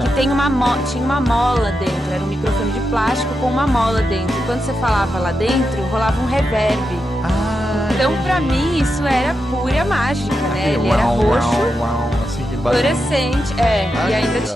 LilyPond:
<<
  \new Staff \with { instrumentName = "Sitar" } { \time 4/4 \key g \major \tempo 4 = 99 r1 | r1 | r1 | r1 |
r1 | r2 r8 b4 e'8 | }
  \new Staff \with { instrumentName = "Clean electric guitar" } { \clef bass \time 4/4 \key g \major <g, g>4 <d d'>4 <g, g>8 <e e'>8 <d d'>4 | <g, g>4 <d d'>4 <g, g>8 <e e'>8 <a, a>4 | <e, e>4 <c c'>4 <e, e>8 <d d'>8 <b, b>4 | <e, e>4 <c c'>4 <e, e>8 <d d'>8 <b, b>4 |
<g, g>4 <d d'>4 <g, g>8 <e e'>8 <d d'>4 | <g, g>4 <d d'>4 <g, g>8 <e e'>8 <a, a>4 | }
  \new Staff \with { instrumentName = "Picked electric bass" } { \clef bass \time 4/4 \key g \major g,,4 d,4 g,,8 e,8 d,4 | g,,4 d,4 g,,8 e,8 a,,4 | e,,4 c,4 e,,8 d,8 b,,4 | e,,4 c,4 e,,8 d,8 b,,4 |
g,,4 d,4 g,,8 e,8 d,4 | g,,4 d,4 g,,8 e,8 a,,4 | }
  \new DrumStaff \with { instrumentName = "Drums" } \drummode { \time 4/4 <hho bd>4 <hho sn>4 <hho bd>8 bd8 <hho sn>4 | <hho bd>4 <hho sn>4 <hho bd>8 bd8 <hho sn>4 | <hho bd>4 <hho sn>4 <hho bd>8 bd8 <hho sn>4 | <hho bd>4 <hho sn>4 <hho bd>8 bd8 <hho sn>4 |
<hho bd>4 <hho sn>4 <hho bd>8 bd8 <hho sn>4 | <hho bd>4 <hho sn>4 <hho bd>8 bd8 sn16 sn16 sn16 sn16 | }
>>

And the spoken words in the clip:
que tem uma tinha uma mola dentro, era um microfone de plástico com uma mola dentro. E quando você falava lá dentro, rolava um reverb. Ah, então, pra entendi. mim, isso era pura mágica, né? Aquele Ele era uau, roxo, uau, uau, assim, aquele fluorescente, é, Ah, e ainda legal.